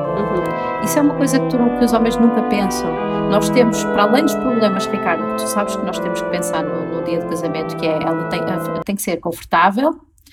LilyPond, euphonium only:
\new Staff \with { instrumentName = "Euphonium" } { \clef bass \time 4/4 \key f \major \tempo 4 = 81 a,8 b,8 c8 e8 b,8 r8 d8 b,8 | e4 d4 c4 a,4 | a,8 d8 c8 a,8 g,8 g,8 a,8 g,8 | }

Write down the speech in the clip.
Uhum. Isso é uma coisa que, tu, que, os homens nunca pensam. Nós temos, para além dos problemas, Ricardo, que tu sabes que nós temos que pensar no, no dia do casamento, que é ela tem, tem que ser confortável,